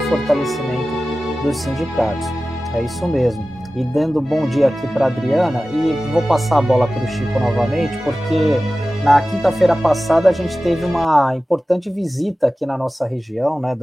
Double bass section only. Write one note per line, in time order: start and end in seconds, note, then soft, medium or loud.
0.00 0.33 D2 medium
0.37 1.57 D#2 medium
1.59 4.02 E1 medium
4.24 5.48 A1 medium
5.65 6.74 A1 medium
6.87 7.90 G#1 medium
8.05 9.07 G#1 medium
9.21 10.31 A1 medium
10.34 11.05 E1 soft